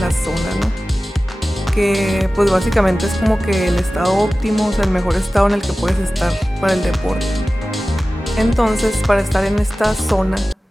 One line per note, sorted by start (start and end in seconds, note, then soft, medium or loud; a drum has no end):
0.00 0.44 D#1 medium
0.00 2.17 G#3 medium
0.00 2.17 G4 medium
0.00 0.12 A#4 loud
0.00 2.17 A#4 medium
0.00 2.17 C5 medium
0.10 0.30 D#3 medium
0.10 0.30 G#3 medium
0.10 0.30 A#3 medium
0.10 0.30 C4 medium
0.10 0.31 G4 medium
0.10 1.16 C5 loud
0.10 kick loud
0.10 closed hi-hat medium
0.10 tambourine soft
0.24 open hi-hat medium
0.37 open hi-hat loud
0.37 tambourine medium
0.51 1.10 G#1 medium
0.51 closed hi-hat soft
0.51 tambourine soft
0.63 kick loud
0.63 clap loud
0.63 closed hi-hat medium
0.63 tambourine soft
0.77 closed hi-hat medium
0.89 kick medium
0.89 open hi-hat loud
0.89 tambourine medium
1.03 closed hi-hat medium
1.03 tambourine soft
1.15 1.35 D#3 medium
1.15 1.35 G#3 medium
1.15 1.35 A#3 medium
1.15 1.36 C4 medium
1.15 1.36 G4 loud
1.15 kick loud
1.15 closed hi-hat medium
1.15 tambourine soft
1.29 clap soft
1.29 closed hi-hat soft
1.41 1.52 D#2 loud
1.41 1.79 D#3 medium
1.41 1.79 G#3 medium
1.41 1.79 A#3 medium
1.41 1.79 C4 medium
1.41 1.79 G4 loud
1.41 open hi-hat loud
1.41 tambourine medium
1.56 2.10 G#1 medium
1.56 closed hi-hat soft
1.56 tambourine soft
1.68 1.97 G4 medium
1.68 kick loud
1.68 clap loud
1.68 closed hi-hat medium
1.68 tambourine soft
1.82 1.91 D#3 medium
1.82 1.92 G#3 medium
1.82 1.92 A#3 medium
1.82 1.92 C4 medium
1.82 1.92 G4 loud
1.82 closed hi-hat soft
1.94 2.18 D#3 medium
1.94 2.18 G#3 medium
1.94 2.18 A#3 medium
1.94 2.18 C4 medium
1.94 2.18 G#4 loud
1.94 3.02 A#4 loud
1.94 open hi-hat loud
1.94 tambourine medium
2.09 2.18 D#1 loud
2.09 closed hi-hat soft
2.09 tambourine soft
2.20 2.55 D#1 loud
2.20 3.63 D#3 loud
2.20 3.63 G#3 medium
2.20 3.63 A#3 medium
2.20 3.63 C#4 medium
2.20 6.12 D#4 medium
2.20 6.12 G#4 medium
2.20 3.64 G#4 loud
2.20 6.12 C#5 medium
2.20 kick loud
2.20 closed hi-hat medium
2.20 tambourine soft
2.35 closed hi-hat soft
2.47 open hi-hat loud
2.47 tambourine medium
2.61 3.21 D#1 medium
2.61 closed hi-hat soft
2.61 tambourine soft
2.73 kick loud
2.73 clap loud
2.73 closed hi-hat medium
2.73 tambourine soft
2.88 closed hi-hat medium
3.00 3.53 C#5 loud
3.00 open hi-hat loud
3.00 tambourine medium
3.14 closed hi-hat medium
3.14 tambourine soft
3.26 3.37 D#2 soft
3.26 kick loud
3.26 closed hi-hat medium
3.26 tambourine soft
3.40 3.59 D#2 loud
3.40 closed hi-hat soft
3.53 4.07 C#5 loud
3.53 open hi-hat loud
3.53 tambourine medium
3.66 4.00 A#1 loud
3.66 4.28 D#3 loud
3.66 4.28 G#3 medium
3.66 4.29 A#3 medium
3.66 4.29 C#4 medium
3.66 4.29 G#4 loud
3.66 tambourine soft
3.79 kick loud
3.79 clap loud
3.79 closed hi-hat medium
4.05 4.65 A#1 medium
4.05 4.32 C5 loud
4.05 open hi-hat loud
4.05 tambourine medium
4.19 closed hi-hat soft
4.19 tambourine soft
4.31 4.51 D#3 medium
4.31 4.51 G#3 medium
4.31 4.51 A#3 medium
4.31 4.52 C#4 medium
4.31 4.52 G#4 medium
4.31 4.38 C5 loud
4.31 kick loud
4.31 closed hi-hat medium
4.31 tambourine soft
4.46 open hi-hat medium
4.58 5.59 A#4 loud
4.58 open hi-hat loud
4.58 tambourine medium
4.72 5.31 D#1 medium
4.72 closed hi-hat soft
4.72 tambourine soft
4.84 kick loud
4.84 clap loud
4.84 closed hi-hat medium
4.84 tambourine soft
4.98 closed hi-hat medium
5.10 kick medium
5.10 open hi-hat loud
5.10 tambourine medium
5.24 closed hi-hat medium
5.24 tambourine soft
5.36 5.56 D#3 medium
5.36 5.56 G#3 medium
5.36 5.57 A#3 medium
5.36 5.57 C#4 medium
5.36 5.57 G#4 loud
5.36 kick loud
5.36 closed hi-hat medium
5.36 tambourine soft
5.51 clap soft
5.51 closed hi-hat soft
5.63 5.73 C#2 loud
5.63 open hi-hat loud
5.63 tambourine medium
5.77 5.91 A#1 medium
5.77 tambourine soft
5.89 5.99 D#2 loud
5.89 6.17 C#5 loud
5.89 kick loud
5.89 clap loud
5.89 closed hi-hat medium
6.04 6.17 D#1 medium
6.16 6.35 G#1 loud
6.16 10.53 G#3 medium
6.16 10.53 G4 medium
6.16 10.53 A#4 medium
6.16 10.53 C5 medium
6.16 6.44 D#5 loud
6.16 open hi-hat loud
6.16 tambourine medium
6.30 closed hi-hat soft
6.30 tambourine soft
6.41 6.76 G#1 loud
6.41 7.84 D#3 medium
6.41 7.84 G#3 medium
6.41 7.84 A#3 medium
6.41 7.85 C4 medium
6.41 7.85 G4 loud
6.41 6.68 G5 loud
6.41 kick loud
6.41 closed hi-hat medium
6.41 tambourine soft
6.56 closed hi-hat soft
6.69 7.49 D#5 loud
6.69 open hi-hat loud
6.69 tambourine medium
6.83 7.42 G#1 medium
6.83 closed hi-hat soft
6.83 tambourine soft
6.94 kick loud
6.94 clap loud
6.94 closed hi-hat medium
7.09 closed hi-hat medium
7.21 open hi-hat loud
7.21 tambourine medium
7.35 closed hi-hat medium
7.35 tambourine soft
7.47 7.59 G#2 soft
7.47 8.00 C5 medium
7.47 kick loud
7.47 closed hi-hat medium
7.47 tambourine soft
7.61 7.80 G#2 loud
7.61 closed hi-hat soft
7.73 open hi-hat loud
7.73 tambourine medium
7.87 8.21 D#2 loud
7.87 8.49 D#3 loud
7.87 8.49 G#3 medium
7.87 8.50 A#3 medium
7.87 8.50 C4 medium
7.87 8.50 G4 loud
7.87 tambourine soft
7.99 kick loud
7.99 clap loud
7.99 closed hi-hat medium
7.99 tambourine soft
8.26 8.87 D#1 medium
8.26 8.48 A#4 loud
8.26 open hi-hat loud
8.26 tambourine medium
8.40 closed hi-hat soft
8.40 tambourine soft
8.46 8.54 C#5 medium
8.52 8.72 D#3 medium
8.52 8.72 G#3 medium
8.52 8.72 A#3 medium
8.52 8.73 C4 medium
8.52 8.73 G4 medium
8.52 9.58 C5 loud
8.52 kick loud
8.52 closed hi-hat medium
8.52 tambourine soft
8.67 open hi-hat medium
8.79 open hi-hat loud
8.79 tambourine medium
8.93 9.52 G#1 medium
8.93 closed hi-hat soft
8.93 tambourine soft
9.05 kick loud
9.05 clap loud
9.05 closed hi-hat medium
9.19 closed hi-hat medium
9.31 kick medium
9.31 open hi-hat loud
9.31 tambourine medium
9.46 closed hi-hat soft
9.46 tambourine soft
9.58 9.77 D#3 medium
9.58 9.77 G#3 medium
9.58 9.78 A#3 medium
9.58 9.78 C4 medium
9.58 9.78 G4 loud
9.58 kick loud
9.58 closed hi-hat medium
9.58 tambourine soft
9.71 clap soft
9.71 closed hi-hat soft
9.84 9.94 D#1 medium
9.84 open hi-hat loud
9.84 tambourine medium
9.98 10.12 D#2 medium
9.98 closed hi-hat soft
9.98 tambourine soft
10.10 10.21 G#2 loud
10.10 10.38 A#4 medium
10.10 kick loud
10.10 clap loud
10.10 closed hi-hat medium
10.25 10.33 G#1 medium
10.37 10.53 G#1 loud
10.37 10.53 C#5 loud
10.37 open hi-hat loud
10.37 tambourine medium